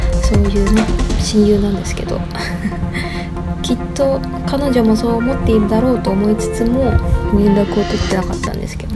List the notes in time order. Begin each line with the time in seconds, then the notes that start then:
Already playing: F3
0.02 A1 F4, closed hi-hat, maracas
0.13 A1 F3, open hi-hat
0.23 A1 C5, closed hi-hat, high woodblock, maracas
0.34 F4, kick, closed hi-hat, maracas
0.45 F1 F3, clap, closed hi-hat, high woodblock, maracas
0.56 F1 A4, open hi-hat
0.66 F1 F4, closed hi-hat, high woodblock, maracas
0.77 F4, snare, clap, closed hi-hat, maracas
0.88 F1 F#3 F4, snare, closed hi-hat, maracas
0.99 F1 C4, snare, open hi-hat, high woodblock
1.10 F1 A3, snare, closed hi-hat, maracas
1.20 F3 C4, crash, downlifter
1.42 F4
1.51 F3 F4
1.65 C6
1.74 F4
1.85 F3
2.04 F4 F5
2.18 F3
2.39 F4
2.50 F3
2.72 F4
2.82 F3
3.04 F4
3.15 F3
3.36 F4
3.47 F3
3.69 F4
3.79 F3
4.01 F4
4.12 F3
4.33 F4
4.44 F3
4.66 F4 A#4
4.77 F3
4.84 E5
4.98 F4
5.09 F3
5.20 A#4
5.31 F4
5.41 F3
5.52 F#4
5.63 F4
5.74 F3 F4
5.95 F4
6.06 F3 A#4
6.28 F4
6.38 F3 A4
6.60 F4
6.71 F3
6.82 A#4
6.92 F4
7.03 F3
7.14 A#4
7.25 F4, reverse cymbal
7.36 F3
7.46 A4
7.57 E3
7.68 F4
7.79 F4
7.90 C4
8.00 F#3
8.11 F3 C5, kick, closed hi-hat, riser, maracas
8.22 F5, high woodblock, maracas
8.33 F4, open hi-hat
8.43 F3, closed hi-hat, high woodblock, maracas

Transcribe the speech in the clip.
そういうね親友なんですけど。きっと彼女もそう思っているだろうと思いつつも連絡を取ってなかったんですけど。